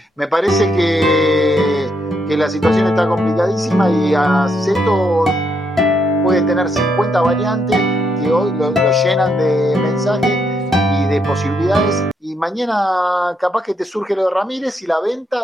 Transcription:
0.48 G2 G4
1.02 D3 C5
1.57 G3 D4 B4
2.11 G3
2.62 A2 A4
3.17 A3
3.70 F#3 D4
4.25 F#3
4.75 G2 B4
5.26 D3 F#5
5.77 G3 D4 E5
6.29 G3
6.76 B2 D5
7.25 B3
7.72 G3 D4 F#5
8.25 G3
8.76 C3 E5
9.26 G3
9.75 G3 B3
10.23 B3 F#5
10.72 G2 G5
11.24 D3
11.75 G3 B3 D5

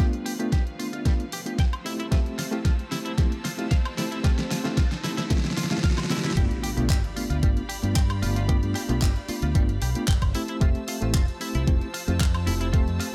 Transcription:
Already playing: F3 G3 B4, riser
0.00 A3 B3 D4 F4 F5
0.13 G2, closed hi-hat
0.26 G4, open hi-hat
0.39 B1 A3 B3 D4 F4 G4, closed hi-hat
0.52 G1 G4, kick, snare, closed hi-hat
0.67 closed hi-hat
0.79 A3 B3 D4 F4, muted fingered electric bass stroke, open hi-hat
0.93 D2 F4, closed hi-hat
1.05 G3 A3 B3 D4 F4, kick, snare, closed hi-hat
1.20 closed hi-hat
1.32 B1 G4, open hi-hat
1.45 A3 B3 D4 F4 G4, closed hi-hat
1.59 G5, kick, snare, closed hi-hat
1.73 closed hi-hat, high woodblock
1.85 F2 A3 C4 E4 G4 C5 A5 E6, open hi-hat
1.99 A1 E4, closed hi-hat
2.11 A3 C4 F4 G4 E5, kick, snare, closed hi-hat
2.26 closed hi-hat
2.39 F4, snare, open hi-hat
2.51 A1 A3 C4 E4 F4 G4, closed hi-hat
2.65 F4, kick, snare, closed hi-hat
2.79 closed hi-hat
2.91 A3 C4 E4 G4, snare, open hi-hat
3.05 C2 E4, closed hi-hat
3.17 F3 A3 C4 E4 G4, kick, snare, closed hi-hat
3.32 closed hi-hat
3.44 F4, snare, open hi-hat
3.57 F2 A3 C4 E4 F4 G4, closed hi-hat
3.71 F5, kick, snare, closed hi-hat
3.85 closed hi-hat, high woodblock
3.97 A3 C4 E4 G4, snare, open hi-hat
4.11 E4, closed hi-hat
4.24 A3 C4 F4 G4, kick, snare, closed hi-hat
4.38 F2, snare, closed hi-hat
4.51 F4, snare, open hi-hat
4.64 A1 A3 C4 E4 F4 G4, snare, closed hi-hat
4.77 F4, kick, snare, closed hi-hat
4.92 snare, closed hi-hat
5.03 A3 C4 E4 G4, snare, open hi-hat
5.17 C2 E4, snare, closed hi-hat
5.30 F3 A3 C4 E4 G4, kick, snare, closed hi-hat
5.38 snare
5.45 snare, closed hi-hat
5.51 snare
5.57 A1 F4, snare, open hi-hat
5.64 snare
5.71 A3 C4 E4 F4 G4, snare, closed hi-hat
5.77 snare
5.84 F5, kick, snare, closed hi-hat
5.91 snare
5.98 snare, closed hi-hat, high woodblock
6.04 snare
6.10 F2 A3 C4 E4 G4, snare, open hi-hat
6.17 snare
6.24 E4, snare, closed hi-hat
6.31 snare
6.37 G1 A3 B3 D4 F4 G4 D5 F5 B5, kick, closed hi-hat, impact
6.51 closed hi-hat
6.63 G4, open hi-hat
6.77 B1 A3 B3 D4 F4 G4, closed hi-hat
6.90 G1 G4, kick, clap, closed hi-hat
7.04 closed hi-hat
7.16 A3 B3 D4 F4, open hi-hat
7.30 D2 F4, closed hi-hat
7.43 G1 G3 A3 B3 D4 F4, kick, closed hi-hat
7.57 closed hi-hat
7.69 G4, open hi-hat
7.82 G2 A3 B3 D4 F4 G4, closed hi-hat
7.96 G5, kick, clap, closed hi-hat
8.10 closed hi-hat, high woodblock
8.22 G1 A3 B3 D4 F4, open hi-hat
8.36 F4, closed hi-hat
8.48 A3 B3 D4 F4 G4, kick, closed hi-hat
8.63 G2, closed hi-hat
8.75 G4, clap, open hi-hat
8.89 B1 A3 B3 D4 F4 G4, closed hi-hat
9.02 G1 G4, kick, clap, closed hi-hat
9.16 closed hi-hat
9.28 A3 B3 D4 F4, muted fingered electric bass stroke, open hi-hat
9.42 D2 F4, closed hi-hat
9.55 G1 G3 A3 B3 D4 F4, kick, closed hi-hat
9.69 closed hi-hat
9.82 B1 G4, open hi-hat
9.95 A3 B3 D4 F4 G4, muted fingered electric bass stroke, closed hi-hat
10.08 G1 G5, kick, clap, closed hi-hat
10.22 G1, kick, closed hi-hat, high woodblock
10.35 F3 A3 C4 E4 G4 C5 A5 E6, open hi-hat
10.48 E4, closed hi-hat
10.61 F1 A3 C4 F4 G4 E5, kick, closed hi-hat
10.75 closed hi-hat
10.88 F4, open hi-hat
11.01 A1 A3 C4 E4 F4 G4, closed hi-hat
11.14 F1 F4, kick, clap, closed hi-hat
11.28 closed hi-hat
11.40 A3 C4 E4 G4, open hi-hat
11.55 C2 E4, closed hi-hat
11.67 F1 F3 A3 C4 E4 G4, kick, closed hi-hat
11.81 closed hi-hat
11.94 F4, open hi-hat
12.08 F2 A3 C4 E4 F4 G4, closed hi-hat
12.21 F5, kick, clap, closed hi-hat
12.34 closed hi-hat, high woodblock
12.46 F1 A3 C4 E4 G4, open hi-hat
12.61 E4, closed hi-hat
12.73 A3 C4 F4 G4, kick, closed hi-hat
12.88 F2, closed hi-hat
13.00 F4, clap, open hi-hat

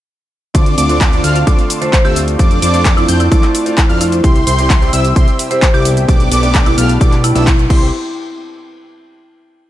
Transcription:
0.54 D2 D3 A3 C4 D4 F4 A4 C5 D5 F5 A5 D6, kick, closed hi-hat, shaker
0.66 closed hi-hat, shaker
0.78 D2 C4 D4 F4 A4 D5 D6, open hi-hat, shaker
0.89 D3 A3 C4 D4 F4, closed hi-hat, shaker
1.01 kick, clap, closed hi-hat, shaker
1.12 D3 A3 C4 D4 F4, shaker
1.24 D2 C4 D4 F4 A4 F5 F6, open hi-hat, shaker
1.36 closed hi-hat, shaker
1.46 D2 D3 A3 C4 D4 F4 A4 D5 D6, kick, closed hi-hat, shaker
1.59 closed hi-hat, shaker
1.70 open hi-hat, shaker
1.81 D3 A3 C4 D4 F4 C5, closed hi-hat, shaker
1.93 C5, kick, clap, closed hi-hat, shaker
2.05 D2 C4 D4 F4 G4 A4 E5 E6, shaker
2.16 A3 C4 D4 F4, open hi-hat, shaker
2.28 closed hi-hat, shaker
2.39 F2 A3 C4 D4 F4 A4 D5 A5 D6, kick, closed hi-hat, shaker
2.51 closed hi-hat, shaker
2.62 F2 C4 D4 F4 A4 D5 D6, open hi-hat, shaker
2.73 A3 C4 D4 F4, closed hi-hat, shaker
2.85 kick, clap, closed hi-hat, shaker
2.96 A3 C4 D4 E4 F4, shaker
3.08 F2 C4 D4 F4 A4 G5 G6, open hi-hat, shaker
3.20 E4, closed hi-hat, shaker
3.31 F2 A3 C4 D4 F4 A4 D5 D6, kick, closed hi-hat, shaker
3.43 E4, clap, closed hi-hat, shaker
3.55 open hi-hat, shaker
3.65 A3 C4 D4 F4, closed hi-hat, shaker
3.78 kick, clap, closed hi-hat, shaker
3.89 F2 C4 D4 F4 A4 F5 F6, shaker
4.00 A3 C4 D4 E4 F4, open hi-hat, shaker
4.12 E4, closed hi-hat, shaker
4.23 C2 C3 G3 C4 E4 G4 C5 E5 G5 C6 E6, kick, closed hi-hat, shaker
4.36 closed hi-hat, shaker
4.47 C2 E4 G4 C5 C6, open hi-hat, shaker
4.58 C3 G3 C4 E4 G4, closed hi-hat, shaker
4.70 kick, clap, closed hi-hat, shaker
4.81 C3 G3 C4 E4 G4, shaker
4.93 C2 E4 G4 E5 E6, open hi-hat, shaker
5.05 closed hi-hat, shaker
5.15 C2 C3 G3 C4 E4 G4 C5 C6, kick, closed hi-hat, shaker
5.28 closed hi-hat, shaker
5.39 open hi-hat, shaker
5.50 C3 G3 C4 E4 G4 C5, closed hi-hat, shaker
5.62 kick, clap, closed hi-hat, shaker
5.74 C2 E4 G4 D5 D6, shaker
5.85 B2 G3 C4 E4 G4, open hi-hat, shaker
5.97 closed hi-hat, shaker
6.08 B1 B2 A3 B3 D4 G4 A4 B4 D5 A5 D6, kick, closed hi-hat, shaker
6.20 closed hi-hat, shaker
6.31 B1 B3 D4 G4 A4 D5 D6, open hi-hat, shaker
6.42 B2 A3 B3 D4 G4, closed hi-hat, shaker
6.55 kick, clap, closed hi-hat, shaker
6.65 B2 A3 B3 D4 E4 G4, closed hi-hat, shaker
6.78 B1 B3 D4 G4 A4 F5 F6, open hi-hat, shaker
6.89 closed hi-hat, shaker
7.00 B1 B2 A3 B3 D4 G4 A4 D5 D6, kick, closed hi-hat, shaker
7.12 clap, closed hi-hat, shaker
7.24 E4, open hi-hat, shaker
7.35 B1 B2 A3 B3 D4 E4 G4 A4 E5 E6, closed hi-hat, shaker
7.47 kick, clap, closed hi-hat, shaker
7.59 shaker
7.68 C2 G3 C4 E4 G4 C5 E5 G5 C6, kick, crash

